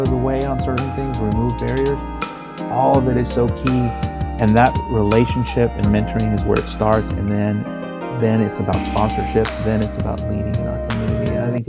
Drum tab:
CC |------------------------------------------------------------------------------------------------|------------------------------------------------------------------------------------------------|------------------------------------------------------------------------------------------------|x-----------------------------------------------------------------------------------------------|
HH |x-----------x-----------x-----------x-----------x--x--x--x--x-----------x-----------x-----------|x-----------x-----------x-----------x-----------x--x--x--x--x-----------x-----------x-----------|x-----------x-----------x-----------o-----------------------------------------------------------|x---x---x---x-----------x-----------x-----------x-----------x-----------x-----------x-----------|
CP |------------------------------------------------------------------------------------------------|------------------------------------------------------------------------------------------------|------------------------------------------------------------------------------------------------|------------------------x-----------------------------------------------x-----------------------|
SD |------------------------r-----------------------------------------------r-----------------------|------------------------r-----------------------------------------------r-----------------------|------------------------r-----------------------------------------------------------------------|------------------------------------------------------------------------------------------------|
BD |o-----------------o-----------------------o-----------------------------------------------------|o-----------------o-----------------o-----o-----------------o-----------------o-----------------|o-----------------o-----------------------o-----------------------------------------------------|o-----------------------------------------o-----------------o-----------------o-----o-----------|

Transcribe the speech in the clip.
of the way on certain things, remove barriers. All of it is so key. And that relationship and mentoring is where it starts. And then then it's about sponsorships, then it's about leading in our community. And I think